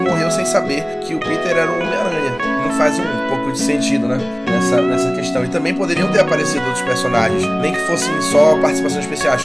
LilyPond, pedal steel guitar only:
\new Staff \with { instrumentName = "Pedal steel guitar" } { \time 4/4 \key e \major \tempo 4 = 102 e''2 dis''8 cis''8 b'8 b'8 | cis''8 a'8 b'4 r4. cis''8 | e''2 dis''8 cis''8 b'8 cis''8~ | cis''8 dis''8 dis''8 cis''2 cis''8 | }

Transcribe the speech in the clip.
morreu sem saber que o Peter era um Homem-Aranha. Não faz um pouco de sentido, né? Nessa, nessa questão. E também poderiam ter aparecido outros personagens, nem que fossem só participações especiais,